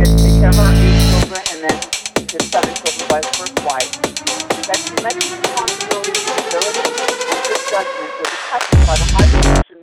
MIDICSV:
0, 0, Header, 1, 6, 480
1, 0, Start_track
1, 0, Tempo, 468750
1, 1254, Time_signature, 4, 2, 24, 8
1, 9855, End_track
2, 0, Start_track
2, 0, Title_t, "FM bass"
2, 0, Program_c, 0, 39
2, 0, Note_on_c, 0, 33, 86
2, 1233, Note_off_c, 0, 33, 0
2, 8934, Note_on_c, 0, 30, 100
2, 9044, Note_off_c, 0, 30, 0
2, 9546, Note_on_c, 0, 30, 98
2, 9637, Note_off_c, 0, 30, 0
2, 9655, Note_on_c, 0, 30, 94
2, 9855, Note_off_c, 0, 30, 0
2, 9855, End_track
3, 0, Start_track
3, 0, Title_t, "Impact"
3, 0, Program_c, 1, 103
3, 8934, Note_on_c, 1, 60, 77
3, 9855, Note_off_c, 1, 60, 0
3, 9855, End_track
4, 0, Start_track
4, 0, Title_t, "Reverse cymbal"
4, 0, Program_c, 2, 119
4, 294, Note_on_c, 2, 60, 76
4, 1254, Note_off_c, 2, 60, 0
4, 9855, End_track
5, 0, Start_track
5, 0, Title_t, "Riser"
5, 0, Program_c, 3, 103
5, 1254, Note_on_c, 3, 60, 77
5, 7974, Note_off_c, 3, 60, 0
5, 9855, End_track
6, 0, Start_track
6, 0, Title_t, "Drums"
6, 50, Note_on_c, 9, 54, 83
6, 153, Note_off_c, 9, 54, 0
6, 181, Note_on_c, 9, 54, 54
6, 284, Note_off_c, 9, 54, 0
6, 292, Note_on_c, 9, 54, 36
6, 395, Note_off_c, 9, 54, 0
6, 534, Note_on_c, 9, 54, 89
6, 637, Note_off_c, 9, 54, 0
6, 665, Note_on_c, 9, 54, 50
6, 767, Note_off_c, 9, 54, 0
6, 767, Note_on_c, 9, 54, 36
6, 869, Note_off_c, 9, 54, 0
6, 1019, Note_on_c, 9, 54, 87
6, 1121, Note_off_c, 9, 54, 0
6, 1147, Note_on_c, 9, 54, 57
6, 1250, Note_off_c, 9, 54, 0
6, 1254, Note_on_c, 9, 36, 110
6, 1254, Note_on_c, 9, 42, 85
6, 1356, Note_off_c, 9, 36, 0
6, 1356, Note_off_c, 9, 42, 0
6, 1385, Note_on_c, 9, 42, 53
6, 1488, Note_off_c, 9, 42, 0
6, 1494, Note_on_c, 9, 46, 100
6, 1497, Note_on_c, 9, 42, 64
6, 1597, Note_off_c, 9, 46, 0
6, 1599, Note_off_c, 9, 42, 0
6, 1734, Note_on_c, 9, 36, 113
6, 1734, Note_on_c, 9, 42, 80
6, 1735, Note_off_c, 9, 42, 0
6, 1735, Note_on_c, 9, 42, 81
6, 1739, Note_on_c, 9, 38, 112
6, 1836, Note_off_c, 9, 36, 0
6, 1838, Note_off_c, 9, 42, 0
6, 1841, Note_off_c, 9, 38, 0
6, 1865, Note_on_c, 9, 42, 54
6, 1968, Note_off_c, 9, 42, 0
6, 1974, Note_on_c, 9, 46, 100
6, 1975, Note_on_c, 9, 42, 60
6, 2077, Note_off_c, 9, 42, 0
6, 2077, Note_off_c, 9, 46, 0
6, 2105, Note_on_c, 9, 42, 37
6, 2208, Note_off_c, 9, 42, 0
6, 2214, Note_on_c, 9, 36, 119
6, 2214, Note_on_c, 9, 42, 89
6, 2215, Note_off_c, 9, 42, 0
6, 2215, Note_on_c, 9, 42, 82
6, 2316, Note_off_c, 9, 36, 0
6, 2317, Note_off_c, 9, 42, 0
6, 2340, Note_on_c, 9, 42, 46
6, 2345, Note_off_c, 9, 42, 0
6, 2345, Note_on_c, 9, 42, 53
6, 2448, Note_off_c, 9, 42, 0
6, 2453, Note_on_c, 9, 42, 68
6, 2454, Note_on_c, 9, 36, 57
6, 2455, Note_on_c, 9, 46, 93
6, 2555, Note_off_c, 9, 42, 0
6, 2556, Note_off_c, 9, 36, 0
6, 2557, Note_off_c, 9, 46, 0
6, 2585, Note_on_c, 9, 42, 38
6, 2591, Note_on_c, 9, 38, 54
6, 2687, Note_off_c, 9, 42, 0
6, 2693, Note_off_c, 9, 38, 0
6, 2694, Note_on_c, 9, 36, 117
6, 2694, Note_on_c, 9, 42, 84
6, 2695, Note_on_c, 9, 38, 118
6, 2698, Note_off_c, 9, 42, 0
6, 2698, Note_on_c, 9, 42, 80
6, 2796, Note_off_c, 9, 36, 0
6, 2797, Note_off_c, 9, 38, 0
6, 2800, Note_off_c, 9, 42, 0
6, 2825, Note_on_c, 9, 42, 52
6, 2925, Note_off_c, 9, 42, 0
6, 2925, Note_on_c, 9, 42, 68
6, 2934, Note_on_c, 9, 46, 106
6, 3028, Note_off_c, 9, 42, 0
6, 3037, Note_off_c, 9, 46, 0
6, 3065, Note_on_c, 9, 42, 37
6, 3071, Note_on_c, 9, 38, 46
6, 3167, Note_off_c, 9, 42, 0
6, 3173, Note_off_c, 9, 38, 0
6, 3174, Note_on_c, 9, 36, 117
6, 3174, Note_on_c, 9, 42, 77
6, 3176, Note_off_c, 9, 42, 0
6, 3176, Note_on_c, 9, 42, 83
6, 3276, Note_off_c, 9, 36, 0
6, 3278, Note_off_c, 9, 42, 0
6, 3305, Note_on_c, 9, 38, 51
6, 3305, Note_on_c, 9, 42, 53
6, 3407, Note_off_c, 9, 38, 0
6, 3408, Note_off_c, 9, 42, 0
6, 3415, Note_on_c, 9, 46, 104
6, 3417, Note_on_c, 9, 42, 67
6, 3517, Note_off_c, 9, 46, 0
6, 3519, Note_off_c, 9, 42, 0
6, 3545, Note_on_c, 9, 42, 38
6, 3648, Note_off_c, 9, 42, 0
6, 3653, Note_on_c, 9, 38, 118
6, 3654, Note_on_c, 9, 36, 127
6, 3655, Note_on_c, 9, 42, 80
6, 3656, Note_off_c, 9, 42, 0
6, 3656, Note_on_c, 9, 42, 92
6, 3756, Note_off_c, 9, 36, 0
6, 3756, Note_off_c, 9, 38, 0
6, 3758, Note_off_c, 9, 42, 0
6, 3786, Note_on_c, 9, 42, 53
6, 3787, Note_off_c, 9, 42, 0
6, 3787, Note_on_c, 9, 42, 46
6, 3889, Note_off_c, 9, 42, 0
6, 3895, Note_on_c, 9, 46, 109
6, 3898, Note_on_c, 9, 42, 60
6, 3997, Note_off_c, 9, 46, 0
6, 4001, Note_off_c, 9, 42, 0
6, 4025, Note_on_c, 9, 42, 37
6, 4128, Note_off_c, 9, 42, 0
6, 4134, Note_on_c, 9, 36, 123
6, 4135, Note_on_c, 9, 42, 77
6, 4140, Note_off_c, 9, 42, 0
6, 4140, Note_on_c, 9, 42, 83
6, 4236, Note_off_c, 9, 36, 0
6, 4242, Note_off_c, 9, 42, 0
6, 4265, Note_on_c, 9, 42, 54
6, 4368, Note_off_c, 9, 42, 0
6, 4371, Note_on_c, 9, 42, 71
6, 4375, Note_on_c, 9, 46, 103
6, 4377, Note_on_c, 9, 38, 52
6, 4473, Note_off_c, 9, 42, 0
6, 4477, Note_off_c, 9, 46, 0
6, 4479, Note_off_c, 9, 38, 0
6, 4505, Note_on_c, 9, 42, 38
6, 4608, Note_off_c, 9, 42, 0
6, 4609, Note_on_c, 9, 38, 102
6, 4614, Note_on_c, 9, 36, 116
6, 4614, Note_on_c, 9, 46, 65
6, 4615, Note_on_c, 9, 42, 90
6, 4711, Note_off_c, 9, 38, 0
6, 4716, Note_off_c, 9, 36, 0
6, 4717, Note_off_c, 9, 46, 0
6, 4718, Note_off_c, 9, 42, 0
6, 4745, Note_on_c, 9, 42, 50
6, 4848, Note_off_c, 9, 42, 0
6, 4851, Note_on_c, 9, 42, 65
6, 4854, Note_on_c, 9, 46, 115
6, 4953, Note_off_c, 9, 42, 0
6, 4956, Note_off_c, 9, 46, 0
6, 4985, Note_on_c, 9, 42, 37
6, 5087, Note_off_c, 9, 42, 0
6, 5094, Note_on_c, 9, 36, 97
6, 5094, Note_on_c, 9, 42, 74
6, 5097, Note_off_c, 9, 42, 0
6, 5097, Note_on_c, 9, 42, 81
6, 5196, Note_off_c, 9, 36, 0
6, 5199, Note_off_c, 9, 42, 0
6, 5225, Note_on_c, 9, 42, 49
6, 5327, Note_off_c, 9, 42, 0
6, 5334, Note_on_c, 9, 42, 65
6, 5334, Note_on_c, 9, 46, 111
6, 5436, Note_off_c, 9, 46, 0
6, 5437, Note_off_c, 9, 42, 0
6, 5571, Note_on_c, 9, 42, 95
6, 5572, Note_on_c, 9, 38, 127
6, 5574, Note_off_c, 9, 42, 0
6, 5574, Note_on_c, 9, 36, 105
6, 5574, Note_on_c, 9, 42, 78
6, 5675, Note_off_c, 9, 38, 0
6, 5676, Note_off_c, 9, 36, 0
6, 5676, Note_off_c, 9, 42, 0
6, 5705, Note_on_c, 9, 42, 53
6, 5808, Note_off_c, 9, 42, 0
6, 5814, Note_on_c, 9, 46, 112
6, 5818, Note_on_c, 9, 42, 72
6, 5917, Note_off_c, 9, 46, 0
6, 5920, Note_off_c, 9, 42, 0
6, 5945, Note_on_c, 9, 42, 35
6, 6047, Note_off_c, 9, 42, 0
6, 6051, Note_on_c, 9, 42, 94
6, 6053, Note_on_c, 9, 36, 101
6, 6054, Note_off_c, 9, 42, 0
6, 6054, Note_on_c, 9, 42, 75
6, 6156, Note_off_c, 9, 36, 0
6, 6157, Note_off_c, 9, 42, 0
6, 6185, Note_on_c, 9, 42, 51
6, 6188, Note_off_c, 9, 42, 0
6, 6188, Note_on_c, 9, 42, 42
6, 6291, Note_off_c, 9, 42, 0
6, 6293, Note_on_c, 9, 42, 73
6, 6295, Note_on_c, 9, 46, 104
6, 6395, Note_off_c, 9, 42, 0
6, 6397, Note_off_c, 9, 46, 0
6, 6425, Note_on_c, 9, 42, 37
6, 6426, Note_on_c, 9, 38, 57
6, 6528, Note_off_c, 9, 42, 0
6, 6529, Note_off_c, 9, 38, 0
6, 6533, Note_on_c, 9, 36, 101
6, 6534, Note_on_c, 9, 42, 82
6, 6538, Note_off_c, 9, 42, 0
6, 6538, Note_on_c, 9, 38, 118
6, 6538, Note_on_c, 9, 42, 79
6, 6636, Note_off_c, 9, 36, 0
6, 6640, Note_off_c, 9, 38, 0
6, 6640, Note_off_c, 9, 42, 0
6, 6665, Note_on_c, 9, 42, 51
6, 6768, Note_off_c, 9, 42, 0
6, 6774, Note_on_c, 9, 46, 118
6, 6775, Note_on_c, 9, 42, 75
6, 6877, Note_off_c, 9, 42, 0
6, 6877, Note_off_c, 9, 46, 0
6, 6905, Note_on_c, 9, 42, 37
6, 6910, Note_on_c, 9, 38, 51
6, 7007, Note_off_c, 9, 42, 0
6, 7013, Note_off_c, 9, 38, 0
6, 7013, Note_on_c, 9, 36, 102
6, 7014, Note_on_c, 9, 42, 77
6, 7015, Note_off_c, 9, 42, 0
6, 7015, Note_on_c, 9, 42, 81
6, 7116, Note_off_c, 9, 36, 0
6, 7118, Note_off_c, 9, 42, 0
6, 7145, Note_on_c, 9, 42, 50
6, 7148, Note_on_c, 9, 38, 55
6, 7247, Note_off_c, 9, 42, 0
6, 7250, Note_off_c, 9, 38, 0
6, 7253, Note_on_c, 9, 36, 103
6, 7254, Note_on_c, 9, 46, 106
6, 7257, Note_on_c, 9, 42, 75
6, 7355, Note_off_c, 9, 36, 0
6, 7356, Note_off_c, 9, 46, 0
6, 7359, Note_off_c, 9, 42, 0
6, 7384, Note_on_c, 9, 42, 35
6, 7487, Note_off_c, 9, 42, 0
6, 7493, Note_on_c, 9, 36, 106
6, 7494, Note_on_c, 9, 42, 80
6, 7495, Note_off_c, 9, 42, 0
6, 7495, Note_on_c, 9, 42, 94
6, 7501, Note_on_c, 9, 38, 127
6, 7595, Note_off_c, 9, 36, 0
6, 7597, Note_off_c, 9, 42, 0
6, 7603, Note_off_c, 9, 38, 0
6, 7624, Note_on_c, 9, 42, 42
6, 7625, Note_off_c, 9, 42, 0
6, 7625, Note_on_c, 9, 42, 54
6, 7727, Note_off_c, 9, 42, 0
6, 7733, Note_on_c, 9, 36, 109
6, 7734, Note_on_c, 9, 46, 111
6, 7735, Note_on_c, 9, 42, 65
6, 7836, Note_off_c, 9, 36, 0
6, 7837, Note_off_c, 9, 42, 0
6, 7837, Note_off_c, 9, 46, 0
6, 7865, Note_on_c, 9, 42, 36
6, 7968, Note_off_c, 9, 42, 0
6, 8454, Note_on_c, 9, 39, 117
6, 8557, Note_off_c, 9, 39, 0
6, 8825, Note_on_c, 9, 39, 86
6, 8927, Note_off_c, 9, 39, 0
6, 8933, Note_on_c, 9, 42, 91
6, 8934, Note_off_c, 9, 42, 0
6, 8934, Note_on_c, 9, 36, 117
6, 8934, Note_on_c, 9, 42, 71
6, 8934, Note_on_c, 9, 49, 105
6, 9036, Note_off_c, 9, 36, 0
6, 9036, Note_off_c, 9, 42, 0
6, 9036, Note_off_c, 9, 49, 0
6, 9172, Note_on_c, 9, 42, 72
6, 9174, Note_on_c, 9, 46, 107
6, 9274, Note_off_c, 9, 42, 0
6, 9276, Note_off_c, 9, 46, 0
6, 9305, Note_on_c, 9, 42, 55
6, 9407, Note_off_c, 9, 42, 0
6, 9407, Note_on_c, 9, 42, 90
6, 9412, Note_on_c, 9, 38, 127
6, 9414, Note_off_c, 9, 42, 0
6, 9414, Note_on_c, 9, 36, 120
6, 9414, Note_on_c, 9, 42, 72
6, 9417, Note_off_c, 9, 38, 0
6, 9417, Note_on_c, 9, 38, 111
6, 9516, Note_off_c, 9, 36, 0
6, 9516, Note_off_c, 9, 42, 0
6, 9519, Note_off_c, 9, 38, 0
6, 9648, Note_on_c, 9, 42, 66
6, 9654, Note_on_c, 9, 46, 105
6, 9751, Note_off_c, 9, 42, 0
6, 9756, Note_off_c, 9, 46, 0
6, 9785, Note_on_c, 9, 42, 56
6, 9855, Note_off_c, 9, 42, 0
6, 9855, End_track
0, 0, End_of_file